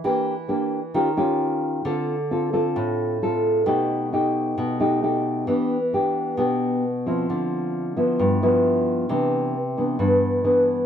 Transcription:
\new Staff \with { instrumentName = "Nylon-string guitar" } { \time 4/4 \key d \dorian \tempo 4 = 133 << { <bes d' g'>8 r8 <bes d' g'>8 r8 <cis' eis' g'>8 <cis' eis' g'>4. | <c' f' a'>8 r8 <c' f' a'>8 <c' f' a'>4. <c' f' a'>4 | <a dis' g'>4 <a dis' g'>4. <a dis' g'>8 <a dis' g'>4 | <b d' g'>8 r8 <b d' g'>4 <b d' g'>4 r8 <f c' e'>8~ |
<f c' e'>4. <f b e'>4 <f b e'>4. | <e b d'>4 r8 <e b d'>8 <e b d'>4 <e b d'>4 | } \\ { e2 dis2 | d2 a,2 | b,2 b,2 | e2 b,2 |
d2 g,2 | c2 g,2 | } >> }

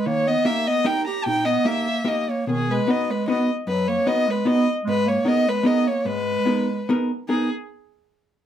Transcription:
<<
  \new Staff \with { instrumentName = "Violin" } { \time 3/4 \key gis \minor \tempo 4 = 150 cis''8 dis''8 e''8 dis''8 g''8 ais''8 | g''8 dis''8 e''4 dis''8 cis''8 | gis'8 b'8 dis''8 b'8 dis''8 r8 | b'8 cis''8 dis''8 b'8 dis''8 r8 |
b'8 cis''8 dis''8 b'8 dis''8 cis''8 | b'2 r4 | gis'8 r2 r8 | }
  \new Staff \with { instrumentName = "Hollow-body jazz guitar" } { \time 3/4 \key gis \minor dis4 <ais dis' g' ais'>8 r8 <ais dis' g' ais'>8 r8 | ais,4 <ais dis' g' ais'>8 r8 <ais dis' g' ais'>8 r8 | b,4 <b dis' fis' b'>8 r8 <b dis' fis' b'>8 r8 | fis,4 <b dis' fis' b'>8 r8 <b dis' fis' b'>8 r8 |
gis,4 <b dis' gis' ais'>8 r8 <b dis' gis' ais'>8 r8 | gis,4 <b dis' gis' ais'>8 r8 <b dis' gis' ais'>8 r8 | <b dis' gis' ais'>8 r2 r8 | }
  \new Staff \with { instrumentName = "Clarinet" } { \time 3/4 \key gis \minor ais8 b8 ais8 b8 dis'8 g'8 | dis'8 b8 ais4 ais8 ais8 | dis8 gis8 b8 gis8 b8 r8 | fis8 ais8 b8 gis8 b8 r8 |
gis8 ais8 b8 gis8 b8 ais8 | gis2 r4 | dis'8 r2 r8 | }
>>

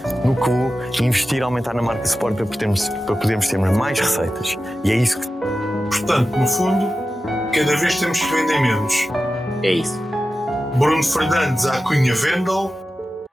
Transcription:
\new Staff \with { instrumentName = "Grand piano" } { \time 3/4 \key fis \minor \tempo 4 = 97 << { d''8 b'2~ b'16 d''16 | cis''4. fis''8 eis''4 | cis''8 a'2~ a'8 | ces''4. fis''8 f''4 |
fis''4. b''8 a''4 | d''4. gis''8 eis''4 | fis''2~ fis''8 r8 | } \\ { b,,8 b8 fis'8 d'8 b8 fis'8 | cis,8 gis8 eis'8 gis'8 eis'8 cis'8 | a,8 fis8 fis'8 cis'8 fis'8 cis'8 | aes,8 aes8 f'8 aes'8 f'8 ces'8 |
a,8 fis8 fis'8 cis'8 cis''8 fis'8 | b,8 gis8 fis'8 gis'8 cis,8 <cis' b'>8 | fis,8 fis8 a'8 fis'8 cis''8 a'8 | } >> }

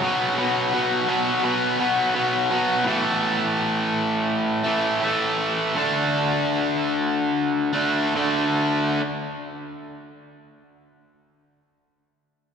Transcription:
\new Staff \with { instrumentName = "Distorted electric guitar" } { \clef bass \time 4/4 \key d \lydian \tempo 4 = 79 <b, fis b>8 <b, fis b>8 <b, fis b>8 <b, fis b>8 <b, fis b>8 <b, fis b>8 <b, fis b>8 <b, fis b>8 | <a, e a>2~ <a, e a>8 <a, e a>8 <a, e a>4 | <d a d'>2~ <d a d'>8 <d a d'>8 <d a d'>4 | r1 | }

